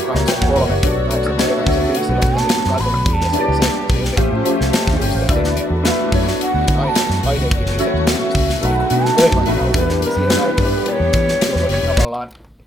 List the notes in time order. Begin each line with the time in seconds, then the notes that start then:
Already playing: E3 G3 A#3 E4 F#4 G4 C#5
0.00 closed hi-hat
0.13 C#2 E5 A#5, snare
0.27 C#5 G5, snare, closed hi-hat
0.40 E2 C#5 F#5, kick, snare
0.55 E1 A#4 E5, open hi-hat
0.69 F#1 G4 C#5
0.82 B1 D3 A3 B3 D4 F#4 A4 C#5 D5, kick, closed hi-hat
1.11 D5, closed hi-hat
1.26 C#2
1.37 B3 D4 F#4 A4 C#5 E5, snare, closed hi-hat
1.65 D2 B3 D4 F#4 A4 C#5, kick, open hi-hat
1.95 F#5, closed hi-hat
2.09 B1
2.22 B2, kick, closed hi-hat
2.37 A5, snare
2.49 snare, closed hi-hat
2.64 F#2, snare
2.78 A1 C6, open hi-hat
2.84 B5
2.93 B1
3.06 E2 E3 G3 D4 G4 B5, kick, closed hi-hat
3.14 A5
3.21 snare
3.32 B3 D4 E4 G4 C#5, closed hi-hat
3.39 D5
3.48 C#2
3.62 snare, closed hi-hat
3.89 B1, kick, open hi-hat
4.05 snare
4.16 A1 F3 A3 C#4 F4 G4 C5, kick, closed hi-hat
4.32 A2
4.43 A3 C#4 F4 G4 C5, closed hi-hat
4.61 C2, snare
4.73 D#5 A5, snare, closed hi-hat
4.87 D#2, kick, snare
5.01 G1 C#5 G5, open hi-hat
5.14 A1 C5 F5
5.28 D2 E3 A3 B3 D4 E4 F#4 A4 D5, kick, closed hi-hat
5.35 B4
5.44 snare
5.57 D5, closed hi-hat
5.70 E2
5.82 A3 D4 E4 F#4 B4 F5, snare, closed hi-hat
5.91 E5
6.11 F#2 A3 D4 E4 F#4 C#5, kick, open hi-hat
6.28 snare
6.41 F#5, closed hi-hat
6.54 D2
6.68 D3, kick, closed hi-hat
6.83 B5
6.88 A5
6.95 snare, closed hi-hat
7.10 F#2, snare
7.23 B1, open hi-hat
7.37 C#2
7.51 F#1 F#3 C#4 D5, kick, closed hi-hat
7.59 C#5
7.66 snare
7.78 A3 C#4 E4 F#4 C#5, closed hi-hat
7.94 D#2
8.07 E5, snare, closed hi-hat
8.35 C#2, kick, open hi-hat
8.50 snare
8.61 B1 D#3 F#3 A3 B3 D#4 F#4 B4 F#5, closed hi-hat
8.90 B2 A3 B3 D4 F#4 B4, closed hi-hat
8.96 D#4
9.05 A5, snare
9.18 snare, closed hi-hat
9.32 F#2, kick
9.46 A1 A3 B3 D#4 F#4 B4, open hi-hat
9.61 B1
9.73 E2 E3 G3 B3 D4 E4 G4 A4 B4, kick, closed hi-hat
9.81 B4
9.89 snare
10.02 A#4, closed hi-hat
10.16 F#2 B4
10.29 G3 B3 D4 E4 B4, snare, closed hi-hat
10.57 G2 G3 B3 D4 E4 B4, kick, open hi-hat
10.86 D5, closed hi-hat
10.92 C#5
11.00 E2
11.13 E3, kick, closed hi-hat
11.28 snare
11.41 snare, closed hi-hat
11.55 E2, snare
11.69 F#1 C#5, open hi-hat
11.83 E1
11.97 A1 A#3 C#4 A4, kick, snare